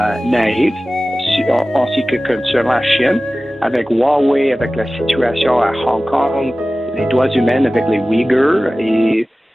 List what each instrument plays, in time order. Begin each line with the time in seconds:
Already playing: grand piano F2, flute G#5
0.07 grand piano G#4 C#5
0.46 grand piano F#2
0.86 grand piano F#4 C#5, flute F#5
1.25 grand piano G#2, flute E5
1.67 grand piano F#4 C5, flute D#5
2.08 grand piano C#2, flute C#5
2.49 grand piano G#2
2.92 grand piano E4
3.34 grand piano G#4
3.77 grand piano C#5
4.18 grand piano G#3 D#5
4.59 grand piano E2 C#5
4.99 grand piano G#3 E4 G#4 B4
5.41 grand piano G#3 E4 G#4 C#5
5.81 grand piano G#3 E4 G#4 B4
6.19 grand piano G#3 E4 G#4 B4 E5
6.58 grand piano G#3 E4 G#4 D#5
6.97 grand piano G#1 G#4 B4 E5
7.36 grand piano G#3 B3 E4 F#5
7.74 grand piano G#3 B3 E4 B4 E5 G#5
8.12 grand piano G#3 B3 E4
8.51 grand piano G#3 B3 E4
8.88 grand piano G#3 B3 E4 E5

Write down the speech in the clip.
naïf, ainsi que concernant la Chine, avec Huawei, avec la situation à Hong Kong, les droits humains avec les Uyghurs et